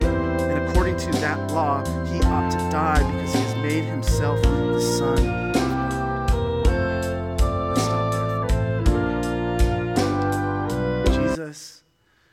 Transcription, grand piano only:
0.00 1.08 E3 soft
0.00 2.17 C4 soft
0.00 2.18 E4 soft
0.00 2.19 G4 soft
0.04 2.20 C5 medium
2.20 4.39 C4 medium
2.20 4.40 D#4 soft
2.20 4.40 F4 soft
2.25 4.41 A5 medium
4.43 5.50 A#2 soft
4.43 5.52 A#3 soft
4.43 4.50 C#4 soft
4.43 5.55 F4 soft
4.43 5.55 A#4 soft
4.50 5.58 D4 soft
5.54 6.62 C3 medium
5.54 6.65 A#3 soft
5.54 6.63 C4 soft
5.54 6.66 E4 soft
5.54 5.62 F4 soft
5.63 6.69 G4 soft
6.62 8.81 A3 soft
6.62 8.82 C4 soft
6.62 8.83 F4 soft
6.68 8.84 A4 medium
8.85 9.93 A#2 soft
8.85 9.96 A#3 soft
8.85 9.94 D4 soft
8.85 9.95 F4 soft
8.85 8.94 A4 soft
8.95 10.01 A#4 medium
9.95 11.03 G2 soft
9.95 11.06 B3 soft
9.95 11.07 D4 soft
9.95 11.08 F4 soft
9.95 11.08 G4 medium
11.04 11.35 C3 soft
11.04 11.35 G3 medium
11.04 11.35 C4 soft
11.04 11.35 E4 soft
11.10 11.35 G4 soft

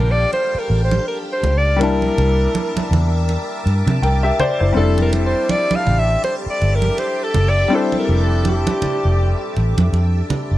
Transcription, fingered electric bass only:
0.00 0.24 A#1 medium
0.55 muted fingered electric bass stroke soft
0.70 0.98 A1 medium
1.43 1.81 C#2 loud
1.81 2.09 C2 loud
2.18 2.46 C2 loud
2.76 muted fingered electric bass stroke medium
2.91 3.36 E2 loud
3.66 3.82 G2 medium
3.87 3.98 C3 loud
4.02 4.30 C2 loud
4.61 4.73 F#1 medium
4.77 5.33 F1 loud
5.87 6.15 A1 medium
6.46 muted fingered electric bass stroke soft
6.62 6.90 G1 medium
7.36 7.64 F#1 loud
8.09 8.65 F1 loud
8.83 muted fingered electric bass stroke soft
9.05 9.33 F1 loud
9.57 9.73 A1 medium
9.78 9.89 F2 medium
9.92 10.21 F2 medium
10.51 10.57 F#1 medium

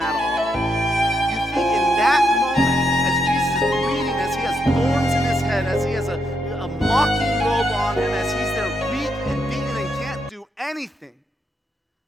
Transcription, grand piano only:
0.00 0.50 A1 medium
0.00 0.50 A4 medium
0.00 0.50 C#5 medium
0.54 2.53 A1 medium
1.56 2.54 F4 medium
1.56 2.54 C5 medium
2.56 4.62 F1 medium
2.56 4.62 F2 medium
3.62 4.63 G#4 medium
3.62 4.63 C5 medium
4.66 6.77 F1 medium
4.66 6.77 F2 medium
5.73 6.78 G#4 medium
5.73 6.78 C5 medium
6.80 9.21 G#1 medium
6.80 9.21 G#2 medium
7.96 9.21 F#4 medium
7.96 9.21 A#4 medium
9.26 10.29 C#2 medium

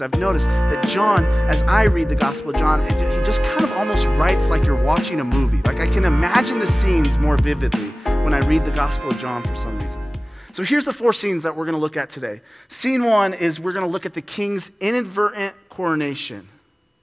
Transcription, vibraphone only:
0.13 0.45 A#4 medium
0.49 0.80 C5 medium
1.17 2.16 C5 medium
2.21 2.52 A#4 medium
2.90 3.89 C5 loud
3.92 4.24 G#4 medium
4.28 4.45 A#4 medium
4.48 4.61 G#4 medium
4.62 5.13 C5 medium

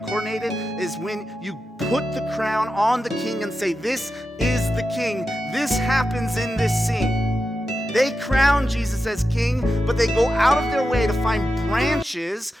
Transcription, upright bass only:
4.40 4.76 A1 medium
5.70 6.41 A1 medium
6.56 6.92 A1 medium
7.00 7.36 A1 medium
8.31 9.02 A1 medium
9.18 9.54 A1 medium
9.62 10.68 A1 medium
10.93 11.99 A1 medium

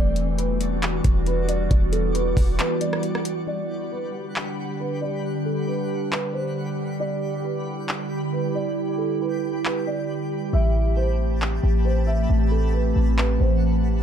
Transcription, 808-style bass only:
0.00 1.01 E1 loud
1.05 1.68 E1 loud
1.71 2.34 E1 loud
2.37 2.59 E1 loud
10.53 11.59 A1 loud
11.63 12.27 A1 loud
12.30 12.93 A1 loud
12.96 13.38 A1 loud
13.40 14.02 A1 loud

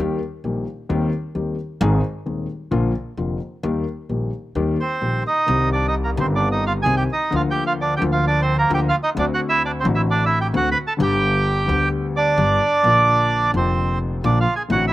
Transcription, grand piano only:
0.00 0.18 D#2 medium
0.00 0.18 D#3 medium
0.00 0.18 G3 medium
0.00 0.18 A#3 medium
0.00 0.18 G4 medium
0.44 0.64 A#1 medium
0.44 0.64 A#2 medium
0.44 0.63 D#3 medium
0.44 0.63 G3 soft
0.44 0.64 A#3 soft
0.44 0.64 G4 medium
0.89 1.09 D#2 loud
0.89 1.09 D#3 medium
0.89 1.09 G3 medium
0.89 1.09 C4 medium
0.89 1.09 G4 medium
1.35 1.54 D#2 medium
1.35 1.55 D#3 medium
1.35 1.54 G3 medium
1.35 1.54 C4 medium
1.35 1.55 G4 medium
1.81 2.00 G#1 medium
1.81 2.00 G#2 loud
1.81 2.00 D#3 medium
1.81 2.00 G#3 medium
1.81 2.00 C4 medium
1.81 2.00 G#4 loud
2.26 2.45 D#1 medium
2.26 2.45 D#2 medium
2.26 2.45 D#3 medium
2.26 2.45 G#3 soft
2.26 2.45 C4 soft
2.26 2.45 G#4 medium
2.71 2.91 A#1 medium
2.71 2.91 A#2 medium
2.71 2.91 D3 medium
2.71 2.91 F3 medium
2.71 2.91 A#3 medium
2.71 2.91 F4 medium
3.17 3.37 F1 medium
3.17 3.37 F2 medium
3.17 3.37 D3 soft
3.17 3.37 F3 soft
3.17 3.37 A#3 soft
3.17 3.37 F4 medium
3.63 3.83 D#2 medium
3.63 3.83 D#3 medium
3.63 3.83 G3 medium
3.63 3.83 A#3 medium
3.63 3.83 G4 medium
4.09 4.29 A#1 medium
4.09 4.29 A#2 medium
4.09 4.29 D#3 medium
4.09 4.29 G3 soft
4.09 4.29 A#3 soft
4.09 4.29 G4 medium
4.56 4.75 D#2 medium
4.56 4.75 D#3 medium
4.56 4.75 G3 medium
4.56 4.75 A#3 medium
4.56 4.76 G4 medium
5.02 5.21 A#1 soft
5.02 5.22 A#2 medium
5.02 5.21 D#3 soft
5.02 5.21 G3 soft
5.02 5.22 A#3 soft
5.02 5.22 G4 medium
5.46 6.14 C2 medium
5.46 6.14 C3 medium
5.46 6.13 D#3 medium
5.46 6.14 G3 medium
5.46 6.15 C4 medium
5.46 6.15 G4 medium
6.16 6.83 G1 medium
6.16 6.83 G2 medium
6.16 6.82 D#3 medium
6.16 6.83 G3 medium
6.16 6.84 C4 medium
6.16 6.84 G4 medium
6.86 7.06 C2 medium
6.86 7.06 C3 medium
6.86 7.06 D#3 medium
6.86 7.06 G3 medium
6.86 7.06 C4 medium
6.86 7.06 G4 medium
7.31 7.98 D2 medium
7.31 7.97 D3 medium
7.31 7.98 F3 medium
7.31 7.99 A#3 medium
7.31 7.99 F4 medium
7.99 8.67 D2 medium
7.99 8.67 D3 medium
7.99 8.67 F3 medium
7.99 8.67 A#3 medium
8.03 8.68 F4 medium
8.70 8.90 D2 loud
8.70 8.90 D3 medium
8.70 8.90 F3 medium
8.70 8.90 A#3 medium
8.70 8.90 F4 medium
9.15 9.82 D2 medium
9.15 9.16 D3 medium
9.15 9.82 D3 medium
9.15 9.82 A3 medium
9.15 9.82 C4 medium
9.19 9.83 F#4 medium
9.84 10.51 A1 medium
9.84 10.51 A2 medium
9.84 10.50 D3 medium
9.84 10.50 A3 medium
9.84 10.51 C4 medium
9.84 10.52 F#4 medium
10.54 10.73 D2 medium
10.54 10.73 D3 medium
10.54 10.73 A3 medium
10.54 10.73 C4 medium
10.54 10.73 F#4 medium
10.97 11.65 G1 medium
10.97 11.65 G2 medium
10.97 11.64 D3 medium
10.97 11.64 G3 medium
10.97 11.65 B3 medium
11.01 11.66 G4 medium
11.66 12.34 D2 medium
11.66 11.67 D3 medium
11.66 12.34 D3 medium
11.66 12.33 G3 medium
11.66 12.34 B3 medium
11.66 12.35 G4 medium
12.38 12.58 G1 medium
12.38 12.57 G2 medium
12.38 12.57 D3 medium
12.38 12.57 G3 medium
12.38 12.58 B3 medium
12.38 12.57 G4 medium
12.83 13.51 A#1 medium
12.83 13.51 A#2 medium
12.83 13.50 D3 medium
12.83 13.50 F3 medium
12.83 13.51 A#3 medium
12.83 13.52 F4 medium
13.52 14.20 F1 medium
13.52 14.20 F2 medium
13.52 14.19 D3 medium
13.52 14.20 F3 medium
13.52 14.21 A#3 medium
13.56 14.21 F4 medium
14.24 14.43 A#1 medium
14.24 14.43 A#2 medium
14.24 14.43 D3 medium
14.24 14.43 F3 medium
14.24 14.43 A#3 medium
14.24 14.43 F4 medium
14.68 14.93 A1 medium
14.68 14.93 A2 medium
14.68 14.93 D3 medium
14.68 14.93 A3 medium
14.68 14.93 C4 medium
14.72 14.93 F#4 medium

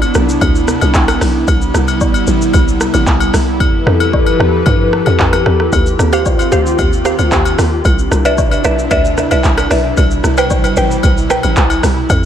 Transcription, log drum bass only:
0.15 0.38 B1 loud
0.42 0.77 D2 loud
0.82 0.93 C2 medium
0.95 1.18 C2 loud
1.21 1.44 B1 loud
1.48 1.71 C2 loud
1.74 2.21 C2 loud
2.27 2.51 A1 medium
2.54 2.89 C2 loud
2.94 3.05 A1 loud
3.07 3.30 C2 loud
3.34 3.62 C2 medium
3.60 3.83 F2 loud
3.86 4.33 F2 loud
4.40 4.63 E2 loud
4.66 5.02 G2 loud
5.07 5.18 F2 loud
5.19 5.43 F2 loud
5.46 5.69 E2 loud
5.72 5.96 D#2 loud
5.99 6.45 D#2 loud
6.52 6.75 D2 medium
6.79 7.14 D#2 loud
7.19 7.30 D2 medium
7.32 7.55 D#2 loud
7.58 7.82 D#2 medium
7.85 8.08 C2 loud
8.11 8.58 C2 loud
8.65 8.88 B1 medium
8.91 9.26 D2 loud
9.32 9.43 C2 medium
9.44 9.67 C2 loud
9.71 9.94 B1 loud
9.97 10.21 C2 loud
10.24 10.70 C2 medium
10.77 11.00 A1 loud
11.04 11.39 C2 loud
11.44 11.55 A1 medium
11.57 11.80 C2 medium
11.83 12.06 C2 medium
12.10 12.25 F2 loud

